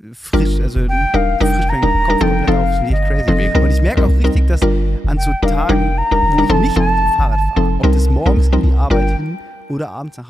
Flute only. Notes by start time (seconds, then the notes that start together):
0.89 G5
1.16 F5
1.42 G5
1.69 A#5
2.23 G5
2.49 F5
2.92 D#5
5.17 G5
5.44 F5
5.71 G5
5.98 A#5
6.52 A5
6.78 A5
7.31 A5
8.92 G5